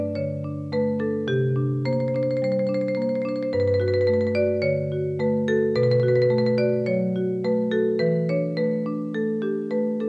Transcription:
0.00 0.11 G2 soft
0.00 0.33 D4 soft
0.00 0.15 D5 medium
0.15 0.60 D3 soft
0.15 0.69 C#5 medium
0.44 0.89 D4 soft
0.72 1.17 A3 soft
0.72 0.99 B4 medium
0.99 1.28 D4 soft
0.99 1.27 A4 medium
1.28 2.40 C3 soft
1.28 1.84 G4 medium
1.56 2.03 D4 soft
1.85 2.31 A#3 soft
1.85 1.93 C5 medium
1.93 2.00 C5 soft
2.00 2.08 C5 medium
2.08 2.16 C5 medium
2.14 2.59 D4 soft
2.14 2.23 C5 medium
2.23 2.31 C5 medium
2.31 2.37 C5 medium
2.37 2.44 C5 medium
2.42 2.87 G3 soft
2.42 2.52 C5 medium
2.52 2.59 C5 medium
2.59 2.67 C5 medium
2.67 3.14 D4 soft
2.67 2.74 C5 soft
2.74 2.81 C5 medium
2.81 2.88 C5 medium
2.88 2.95 C5 medium
2.95 3.42 A#3 soft
2.95 3.02 C5 medium
3.02 3.09 C5 medium
3.09 3.15 C5 soft
3.15 3.22 C5 medium
3.22 3.53 D4 soft
3.22 3.29 C5 soft
3.29 3.36 C5 medium
3.36 3.43 C5 soft
3.43 3.49 C5 medium
3.53 4.60 G2 soft
3.53 3.60 B4 medium
3.60 3.68 B4 medium
3.68 3.74 B4 medium
3.74 3.81 B4 medium
3.80 4.24 F#4 soft
3.80 3.88 B4 medium
3.88 3.94 B4 medium
3.94 4.01 B4 medium
4.01 4.07 B4 medium
4.07 4.52 A3 soft
4.07 4.14 B4 medium
4.14 4.21 B4 medium
4.21 4.27 B4 medium
4.27 4.32 B4 medium
4.35 4.80 F#4 soft
4.35 4.62 D5 medium
4.62 5.07 D3 soft
4.62 5.16 C#5 medium
4.92 5.36 F#4 soft
5.20 5.64 A3 soft
5.20 5.46 B4 medium
5.48 5.75 F#4 soft
5.48 5.74 A4 medium
5.76 6.84 B2 medium
5.76 5.83 B4 medium
5.83 5.91 B4 medium
5.91 6.00 B4 medium
6.00 6.47 F#4 soft
6.00 6.08 B4 medium
6.08 6.16 B4 medium
6.16 6.22 B4 medium
6.22 6.30 B4 medium
6.30 6.76 A3 soft
6.30 6.38 B4 medium
6.38 6.46 B4 medium
6.46 6.56 B4 medium
6.58 7.04 F#4 soft
6.58 6.86 D5 medium
6.86 7.33 F#3 soft
6.86 7.41 C#5 medium
7.16 7.61 F#4 soft
7.44 7.89 A3 soft
7.44 7.71 B4 medium
7.71 8.00 F#4 soft
7.71 7.99 A4 medium
7.99 9.10 E3 medium
7.99 8.27 B4 medium
8.29 8.74 D4 soft
8.29 8.56 C#5 medium
8.57 9.02 A3 soft
8.57 9.12 B4 medium
8.86 9.32 D4 soft
9.14 9.61 A3 soft
9.14 9.42 A4 medium
9.42 9.90 D4 soft
9.42 9.71 G4 medium
9.71 10.09 A3 soft
9.71 10.00 B4 medium
10.00 10.09 D4 soft
10.00 10.09 A4 medium

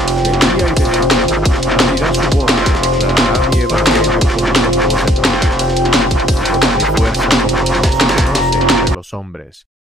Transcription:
0.00 0.41 F1 medium
0.00 8.95 F4 medium
0.00 8.95 C5 medium
0.00 1.44 G5 medium
0.08 closed hi-hat medium
0.08 ride loud
0.08 ride medium
0.16 snare soft
0.25 closed hi-hat medium
0.25 ride medium
0.33 snare soft
0.33 closed hi-hat soft
0.42 0.75 F1 medium
0.42 snare loud
0.42 closed hi-hat loud
0.42 ride medium
0.51 snare soft
0.59 kick medium
0.59 closed hi-hat medium
0.59 ride soft
0.59 ride medium
0.68 closed hi-hat soft
0.77 1.10 F1 loud
0.77 kick loud
0.77 closed hi-hat medium
0.77 open hi-hat medium
0.77 ride medium
0.85 closed hi-hat soft
0.94 closed hi-hat medium
0.94 ride medium
1.02 closed hi-hat soft
1.02 ride soft
1.11 1.27 F1 loud
1.11 snare loud
1.11 closed hi-hat loud
1.11 ride medium
1.20 snare soft
1.28 1.44 G#1 loud
1.28 open hi-hat medium
1.28 ride medium
1.45 1.79 F1 medium
1.45 4.20 C6 medium
1.45 kick loud
1.45 closed hi-hat loud
1.45 ride medium
1.54 snare soft
1.63 closed hi-hat medium
1.63 ride medium
1.71 snare soft
1.80 2.30 F1 medium
1.80 snare loud
1.80 closed hi-hat medium
1.80 ride medium
1.89 snare soft
1.89 ride soft
1.97 closed hi-hat medium
1.97 ride medium
2.06 snare soft
2.14 closed hi-hat medium
2.14 ride medium
2.23 snare soft
2.23 closed hi-hat soft
2.32 3.17 F1 loud
2.32 kick loud
2.32 closed hi-hat medium
2.32 ride soft
2.32 ride medium
2.40 closed hi-hat soft
2.49 snare loud
2.49 closed hi-hat medium
2.49 ride loud
2.49 ride medium
2.58 snare medium
2.66 kick loud
2.66 snare medium
2.66 open hi-hat medium
2.66 ride soft
2.66 ride medium
2.75 snare medium
2.83 closed hi-hat medium
2.83 ride medium
2.92 snare soft
3.01 closed hi-hat medium
3.01 ride medium
3.09 snare soft
3.09 closed hi-hat soft
3.18 3.51 F1 loud
3.18 snare loud
3.18 closed hi-hat medium
3.18 ride medium
3.26 snare soft
3.35 kick medium
3.35 closed hi-hat medium
3.35 ride medium
3.44 closed hi-hat soft
3.52 kick loud
3.52 closed hi-hat medium
3.52 open hi-hat medium
3.52 ride medium
3.61 closed hi-hat soft
3.70 4.20 G#1 loud
3.70 closed hi-hat medium
3.70 ride medium
3.78 closed hi-hat soft
3.78 ride soft
3.87 snare loud
3.87 closed hi-hat medium
3.87 ride medium
3.91 snare loud
3.91 ride medium
3.95 snare loud
3.95 ride medium
4.04 open hi-hat medium
4.04 ride medium
4.21 4.54 F1 loud
4.21 6.96 G5 medium
4.21 kick loud
4.21 closed hi-hat medium
4.21 ride medium
4.30 snare medium
4.38 closed hi-hat medium
4.38 ride medium
4.47 snare soft
4.56 5.06 F1 loud
4.56 snare loud
4.56 closed hi-hat medium
4.56 ride medium
4.64 snare soft
4.64 ride soft
4.73 closed hi-hat medium
4.73 ride medium
4.82 snare soft
4.90 closed hi-hat medium
4.90 ride medium
4.90 ride loud
4.99 snare soft
4.99 closed hi-hat soft
5.07 5.92 F1 loud
5.07 kick loud
5.07 closed hi-hat medium
5.07 ride medium
5.16 closed hi-hat soft
5.25 snare loud
5.25 closed hi-hat medium
5.25 ride medium
5.33 snare soft
5.33 snare medium
5.42 kick loud
5.42 snare medium
5.42 open hi-hat medium
5.42 ride medium
5.51 snare medium
5.59 closed hi-hat medium
5.59 ride medium
5.68 snare soft
5.76 closed hi-hat medium
5.76 ride medium
5.85 snare soft
5.85 closed hi-hat soft
5.94 6.27 F1 medium
5.94 snare loud
5.94 closed hi-hat medium
5.94 ride medium
6.02 snare soft
6.11 kick medium
6.11 closed hi-hat medium
6.11 ride medium
6.20 closed hi-hat soft
6.28 6.61 F1 loud
6.28 kick loud
6.28 closed hi-hat medium
6.28 open hi-hat medium
6.28 ride medium
6.37 closed hi-hat soft
6.45 closed hi-hat medium
6.45 ride medium
6.54 closed hi-hat soft
6.54 ride soft
6.63 6.79 F1 loud
6.63 snare loud
6.63 closed hi-hat medium
6.63 ride medium
6.63 ride loud
6.71 snare soft
6.80 6.96 G#1 loud
6.80 open hi-hat medium
6.80 ride medium
6.97 7.30 F1 loud
6.97 8.95 A#5 medium
6.97 kick loud
6.97 closed hi-hat loud
6.97 ride medium
7.06 snare soft
7.14 closed hi-hat medium
7.14 ride medium
7.23 snare soft
7.32 7.82 F1 loud
7.32 snare loud
7.32 closed hi-hat medium
7.32 ride medium
7.40 snare soft
7.40 ride soft
7.49 closed hi-hat medium
7.49 ride medium
7.58 snare soft
7.66 closed hi-hat medium
7.66 ride medium
7.75 snare soft
7.75 closed hi-hat soft
7.83 8.68 F1 loud
7.83 kick loud
7.83 snare loud
7.83 closed hi-hat medium
7.83 ride medium
7.92 closed hi-hat soft
8.01 snare loud
8.01 closed hi-hat loud
8.01 ride medium
8.09 snare loud
8.09 snare medium
8.09 ride medium
8.18 kick loud
8.18 snare loud
8.18 open hi-hat medium
8.18 ride medium
8.27 ride medium
8.35 snare loud
8.35 closed hi-hat loud
8.35 ride medium
8.52 closed hi-hat medium
8.52 ride medium
8.61 snare soft
8.61 closed hi-hat soft
8.70 8.95 F1 loud
8.70 snare loud
8.70 closed hi-hat loud
8.70 ride medium
8.78 snare soft
8.87 kick medium
8.87 closed hi-hat medium
8.87 ride medium

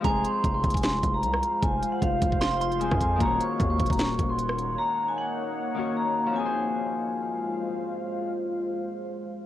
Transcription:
0.00 2.77 F3 medium
0.00 2.79 G#3 medium
0.04 0.24 F1 loud
0.04 3.17 G#3 medium
0.04 2.81 C4 medium
0.04 3.17 F4 medium
0.04 2.78 G#4 medium
0.04 3.17 C5 medium
0.04 3.17 F5 medium
0.04 0.22 G#5 loud
0.04 0.42 A#5 loud
0.04 kick loud
0.04 closed hi-hat medium
0.09 2.79 C5 medium
0.25 0.53 C6 medium
0.25 closed hi-hat medium
0.44 0.63 F1 loud
0.44 kick loud
0.44 closed hi-hat medium
0.54 0.72 C6 medium
0.64 1.02 F1 loud
0.64 kick medium
0.64 closed hi-hat medium
0.70 kick loud
0.70 closed hi-hat medium
0.74 0.83 G#5 medium
0.74 closed hi-hat medium
0.83 1.12 C6 medium
0.83 cross-stick medium
0.83 snare loud
0.83 closed hi-hat medium
1.03 1.24 F1 loud
1.03 kick medium
1.03 closed hi-hat medium
1.14 1.60 A#5 medium
1.23 1.42 C2 loud
1.23 closed hi-hat medium
1.33 cross-stick loud
1.43 closed hi-hat medium
1.62 1.81 F1 loud
1.62 1.91 G#5 medium
1.62 kick loud
1.62 closed hi-hat medium
1.83 closed hi-hat medium
1.92 2.01 F#5 medium
2.02 2.21 F1 loud
2.02 2.77 F5 medium
2.02 kick loud
2.02 closed hi-hat medium
2.22 2.89 F1 loud
2.22 kick medium
2.22 closed hi-hat medium
2.32 kick loud
2.41 2.60 C6 loud
2.41 cross-stick medium
2.41 snare loud
2.41 closed hi-hat medium
2.61 3.17 C6 medium
2.61 closed hi-hat medium
2.72 closed hi-hat soft
2.79 3.25 F3 medium
2.79 3.25 G#3 soft
2.79 3.20 C4 soft
2.79 3.21 G#4 medium
2.79 2.99 G#5 medium
2.79 closed hi-hat medium
2.83 3.22 C5 medium
2.91 3.19 F2 loud
2.91 kick loud
2.91 cross-stick medium
3.01 3.18 G#5 medium
3.01 kick medium
3.01 closed hi-hat medium
3.16 5.73 D#3 medium
3.16 5.75 A#3 medium
3.20 3.39 D#1 loud
3.20 6.33 A#3 medium
3.20 5.77 C#4 medium
3.20 6.33 D#4 medium
3.20 5.74 F#4 medium
3.20 6.33 C#5 medium
3.20 6.33 F#5 medium
3.20 3.38 A#5 loud
3.20 kick loud
3.20 closed hi-hat medium
3.25 5.75 C#5 medium
3.41 3.69 C#6 medium
3.41 closed hi-hat medium
3.60 3.79 D#2 loud
3.60 kick loud
3.60 closed hi-hat medium
3.70 3.88 C#6 medium
3.80 3.89 D#1 loud
3.80 kick medium
3.80 closed hi-hat medium
3.86 4.18 D#1 loud
3.86 kick loud
3.86 closed hi-hat medium
3.90 3.99 A#5 medium
3.90 closed hi-hat medium
3.99 4.28 C#6 medium
3.99 cross-stick medium
3.99 snare loud
3.99 closed hi-hat medium
4.19 4.76 D#1 loud
4.19 kick medium
4.19 closed hi-hat medium
4.29 4.75 C6 medium
4.39 closed hi-hat medium
4.49 cross-stick loud
4.59 closed hi-hat medium
4.78 5.07 A#5 loud
5.08 5.17 G#5 medium
5.18 5.93 F#5 medium
5.75 6.41 D#3 medium
5.75 8.97 A#3 medium
5.75 6.39 C#4 medium
5.75 8.22 F#4 medium
5.79 6.39 C#5 medium
5.97 6.34 A#5 medium
6.27 9.46 F3 medium
6.33 9.46 G#3 medium
6.33 9.46 C4 medium
6.33 9.46 F4 medium
6.33 9.46 C5 medium
6.33 9.46 F5 medium
6.33 7.51 G#5 medium
6.39 9.46 G#4 medium
6.46 9.46 C5 loud

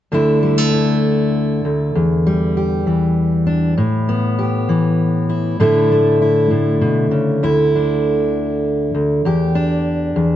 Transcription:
0.12 1.64 D2 medium
0.12 2.86 D3 soft
0.12 0.42 A3 soft
0.12 1.92 D4 soft
0.12 0.73 E4 soft
0.43 0.58 G3 soft
0.58 1.95 A3 soft
0.73 2.56 E4 soft
1.65 1.95 D2 medium
1.95 3.74 E2 medium
2.27 3.78 G3 soft
2.57 3.74 G4 soft
2.86 4.68 E3 soft
3.47 3.73 D4 soft
3.78 5.58 A2 medium
4.09 5.57 B3 medium
4.39 5.29 G4 soft
4.69 5.60 E3 soft
5.29 5.62 E4 soft
5.60 6.49 A2 medium
5.60 9.26 D3 medium
5.60 5.91 A3 medium
5.60 7.40 D4 medium
5.60 6.20 E4 medium
5.92 7.40 A3 soft
6.22 7.42 E4 soft
6.51 6.81 A2 soft
6.81 7.11 B2 medium
7.11 7.42 C#3 medium
7.43 8.93 D2 medium
7.43 9.26 E4 medium
7.75 9.23 D4 soft
8.94 9.25 D2 medium
9.25 10.15 E2 medium
9.25 10.36 G4 medium
9.55 10.36 D4 medium
10.16 10.36 E2 medium

